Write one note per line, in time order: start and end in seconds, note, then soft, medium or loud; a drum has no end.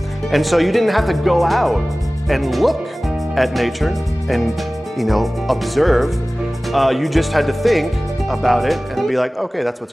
0.00 0.68 G1 loud
0.00 0.96 A2 medium
0.00 3.00 D3 medium
0.00 0.93 G3 medium
0.00 0.96 G3 medium
0.00 0.20 D4 soft
0.00 0.94 D4 medium
0.00 3.00 D4 medium
0.00 0.22 G4 loud
0.00 0.94 G4 medium
0.00 0.96 G4 medium
0.00 0.21 A4 medium
0.00 0.21 D5 medium
0.00 0.95 D5 medium
0.11 shaker soft
0.21 0.36 D4 medium
0.21 0.36 G4 medium
0.21 0.35 A4 medium
0.21 0.74 A#4 loud
0.21 0.34 D5 medium
0.36 0.45 D4 soft
0.36 0.46 A4 medium
0.36 0.46 D5 medium
0.36 snare soft
0.36 shaker medium
0.46 0.71 D4 medium
0.46 0.70 G4 medium
0.46 0.72 A4 medium
0.46 0.72 D5 medium
0.46 snare loud
0.46 shaker medium
0.62 shaker medium
0.71 0.88 D4 medium
0.71 0.87 G4 medium
0.71 0.87 A4 medium
0.71 1.25 A4 loud
0.71 0.86 D5 medium
0.71 shaker medium
0.87 0.97 D4 soft
0.87 0.97 A4 medium
0.87 0.96 D5 medium
0.87 shaker medium
0.97 1.71 D2 loud
0.97 3.02 A2 medium
0.97 3.02 F3 medium
0.97 2.99 A3 medium
0.97 3.00 D4 medium
0.97 1.23 F4 medium
0.97 3.02 F4 medium
0.97 3.00 F4 medium
0.97 1.23 A4 medium
0.97 1.22 D5 medium
0.97 3.01 D5 medium
0.97 1.24 F5 loud
0.97 kick loud
0.97 shaker medium
1.13 shaker medium
1.23 1.39 F4 medium
1.23 1.50 G4 medium
1.23 1.38 A4 medium
1.23 1.39 D5 medium
1.23 1.37 F5 medium
1.38 1.48 F4 soft
1.38 1.49 A4 medium
1.38 1.49 F5 medium
1.38 shaker medium
1.49 1.65 F4 medium
1.49 1.64 A4 medium
1.49 2.75 A4 medium
1.49 1.65 D5 medium
1.49 1.63 F5 loud
1.49 snare loud
1.49 shaker medium
1.65 1.75 F4 soft
1.65 1.75 A4 soft
1.65 1.75 F5 medium
1.65 shaker medium
1.75 1.99 D2 loud
1.75 1.91 F4 medium
1.75 1.91 A4 medium
1.75 1.90 D5 medium
1.75 1.90 F5 medium
1.75 kick loud
1.90 2.26 F4 soft
1.90 2.27 A4 soft
1.90 2.27 F5 medium
1.90 shaker medium
2.01 2.74 D2 loud
2.01 kick medium
2.01 shaker medium
2.17 shaker soft
2.27 2.42 F4 medium
2.27 2.41 A4 medium
2.27 2.42 D5 medium
2.27 2.40 F5 medium
2.27 kick loud
2.27 shaker medium
2.41 2.51 F4 medium
2.41 2.51 A4 soft
2.41 2.51 F5 medium
2.41 shaker medium
2.51 2.77 F4 medium
2.51 2.77 A4 medium
2.51 2.76 D5 medium
2.51 2.78 F5 medium
2.51 snare loud
2.51 shaker medium
2.68 shaker medium
2.77 2.93 F4 medium
2.77 2.92 A4 medium
2.77 2.93 D5 medium
2.77 2.91 F5 medium
2.92 3.03 F4 medium
2.92 3.03 A4 soft
2.92 3.03 F5 medium
2.92 shaker medium
3.02 3.77 D#2 loud
3.02 5.08 A#2 medium
3.02 5.08 D#3 medium
3.02 5.08 G3 medium
3.02 5.05 A#3 medium
3.02 5.05 D#4 medium
3.02 3.28 D#4 loud
3.02 5.08 D#4 medium
3.02 3.27 G4 loud
3.02 5.08 G4 loud
3.02 5.06 G4 medium
3.02 3.29 A#4 loud
3.02 3.29 D#5 loud
3.02 kick loud
3.02 shaker medium
3.06 5.07 D#5 medium
3.19 shaker medium
3.29 3.45 D#4 medium
3.29 3.44 G4 medium
3.29 3.44 A#4 medium
3.29 3.43 D#5 medium
3.44 3.54 D#4 medium
3.44 3.54 A#4 medium
3.44 3.55 D#5 medium
3.44 shaker medium
3.54 3.70 D#4 medium
3.54 3.70 G4 medium
3.54 3.70 A#4 medium
3.54 3.69 D#5 loud
3.54 snare loud
3.54 shaker medium
3.70 3.80 D#4 soft
3.70 3.80 A#4 soft
3.70 3.81 D#5 medium
3.70 shaker medium
3.80 4.05 D#2 loud
3.80 3.96 D#4 medium
3.80 3.96 G4 medium
3.80 4.34 G4 medium
3.80 3.96 A#4 medium
3.80 3.95 D#5 medium
3.80 kick medium
3.80 shaker medium
3.95 4.31 D#4 soft
3.95 4.32 A#4 medium
3.95 4.32 D#5 medium
3.95 shaker medium
4.06 4.80 D#2 loud
4.06 kick medium
4.06 shaker medium
4.21 shaker medium
4.32 4.48 D#4 medium
4.32 4.47 G4 medium
4.32 4.47 A#4 medium
4.32 4.85 A#4 medium
4.32 4.46 D#5 medium
4.32 shaker medium
4.47 4.57 D#4 soft
4.47 4.57 A#4 soft
4.47 4.58 D#5 medium
4.47 shaker medium
4.57 4.83 D#4 medium
4.57 4.82 G4 medium
4.57 4.83 A#4 medium
4.57 4.84 D#5 loud
4.57 snare loud
4.57 shaker medium
4.74 shaker medium
4.83 5.09 D#4 medium
4.83 5.08 G4 medium
4.83 5.37 A4 loud
4.83 5.09 A#4 medium
4.83 5.10 D#5 medium
4.83 shaker medium
4.99 shaker medium
5.08 5.83 A#1 loud
5.08 7.14 D3 medium
5.08 7.14 F3 medium
5.08 7.11 A#3 medium
5.08 7.14 A#3 medium
5.08 7.11 F4 medium
5.08 5.34 F4 medium
5.08 7.14 F4 medium
5.08 5.35 A4 medium
5.08 5.35 A#4 medium
5.08 5.33 D5 medium
5.08 7.13 D5 medium
5.08 7.12 A5 medium
5.08 kick loud
5.08 shaker medium
5.24 shaker medium
5.34 5.51 F4 medium
5.34 5.63 G4 medium
5.34 5.49 A4 medium
5.34 5.50 A#4 medium
5.34 5.50 D5 medium
5.34 shaker medium
5.50 5.60 F4 soft
5.50 5.61 A4 medium
5.50 5.61 A#4 medium
5.50 shaker medium
5.60 5.77 F4 medium
5.60 6.68 F4 medium
5.60 5.75 A4 loud
5.60 5.76 A#4 loud
5.60 5.76 D5 medium
5.60 snare loud
5.60 shaker medium
5.76 5.86 F4 soft
5.76 5.87 A4 medium
5.76 5.86 A#4 medium
5.76 shaker medium
5.86 6.11 A#1 loud
5.86 6.02 F4 medium
5.86 6.01 A4 medium
5.86 6.02 A#4 medium
5.86 6.02 D5 medium
5.86 kick medium
6.01 6.37 F4 soft
6.01 6.38 A4 medium
6.01 6.38 A#4 medium
6.01 shaker medium
6.12 6.86 A#1 loud
6.12 kick medium
6.12 shaker medium
6.28 shaker medium
6.38 6.54 F4 medium
6.38 6.52 A4 medium
6.38 6.53 A#4 medium
6.38 6.54 D5 medium
6.53 6.63 F4 soft
6.53 6.64 A4 medium
6.53 6.64 A#4 soft
6.53 shaker medium
6.63 6.90 F4 medium
6.63 6.90 A4 medium
6.63 6.90 A#4 medium
6.63 7.13 A#4 medium
6.63 6.89 D5 medium
6.63 snare loud
6.63 shaker medium
6.79 shaker medium
6.90 7.06 F4 medium
6.90 7.04 A4 medium
6.90 7.05 A#4 medium
6.90 7.05 D5 medium
7.04 7.16 F4 soft
7.04 7.16 A4 soft
7.04 7.15 A#4 medium
7.04 shaker medium
7.14 7.89 G1 loud
7.14 9.10 A2 medium
7.14 9.10 D3 medium
7.14 9.10 G3 medium
7.14 9.10 A3 medium
7.14 9.10 D4 medium
7.14 7.41 D4 medium
7.14 9.10 G4 loud
7.14 7.41 G4 medium
7.14 9.10 G4 medium
7.14 7.95 A4 loud
7.14 7.42 A4 medium
7.14 7.41 D5 medium
7.14 kick loud
7.14 shaker medium
7.18 7.24 C#5 medium
7.24 9.10 D5 medium
7.30 shaker medium
7.40 7.57 D4 medium
7.40 7.57 G4 medium
7.40 7.58 A4 medium
7.40 7.56 D5 medium
7.40 shaker medium
7.56 7.67 D4 soft
7.56 7.67 A4 medium
7.56 7.67 D5 medium
7.56 shaker medium
7.67 7.83 D4 medium
7.67 7.83 G4 medium
7.67 7.83 A4 medium
7.67 7.82 D5 medium
7.67 snare loud
7.67 shaker medium
7.83 7.92 D4 soft
7.83 7.93 A4 medium
7.83 7.93 D5 medium
7.83 shaker medium
7.92 8.17 G1 medium
7.92 8.09 D4 medium
7.92 8.20 F4 medium
7.92 8.08 G4 medium
7.92 8.09 A4 medium
7.92 8.07 D5 medium
7.92 kick loud
7.92 shaker medium
8.07 8.44 D4 soft
8.07 8.44 A4 medium
8.07 8.44 D5 medium
8.07 shaker medium
8.18 8.92 G1 loud
8.18 8.44 G4 medium
8.18 kick medium
8.18 shaker medium
8.34 shaker soft
8.44 8.60 D4 medium
8.44 8.59 G4 medium
8.44 8.96 G4 loud
8.44 8.59 A4 medium
8.44 8.58 D5 medium
8.59 8.69 D4 soft
8.59 8.69 A4 soft
8.59 8.69 D5 medium
8.59 shaker medium
8.69 8.95 D4 medium
8.69 8.94 G4 medium
8.69 8.95 A4 medium
8.69 8.96 D5 medium
8.69 snare loud
8.69 shaker medium
8.86 shaker medium
8.95 9.10 D4 medium
8.95 9.10 G4 medium
8.95 9.10 A4 medium
8.95 9.10 A4 loud
8.95 9.10 D5 medium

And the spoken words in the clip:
And so you didn't have to go out and look at nature and you know observe. Uh, you just had to think about it and then be like, okay, that's what's